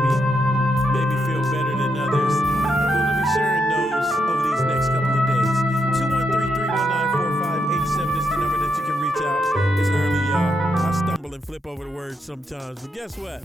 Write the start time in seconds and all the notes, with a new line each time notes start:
Already playing: C3 A3 D4 G4 C5
0.12 G3
0.54 C4
0.85 D5
0.89 C5
0.94 G4
1.35 E4
1.73 G3
2.08 D3 D5 E5
2.54 A3
2.65 A5
2.69 F5
2.88 G5
2.94 F4
3.23 A5 B5
3.35 A4
3.77 F4
3.92 F5
4.11 D5
4.17 A3
4.52 E5
4.58 C3
5.02 G3
5.42 E4
5.87 C4
6.28 G4 E5
6.69 G3 B4 G5 A5
7.13 D3 D5
7.53 A3
7.95 C4
8.31 E5
8.35 F4 D5
8.75 C4
9.15 A4 C5
9.52 G2 D5
9.56 B4
9.93 D3
10.34 F3 A4
10.60 B4
10.64 A4
10.73 B3 G4
11.12 F3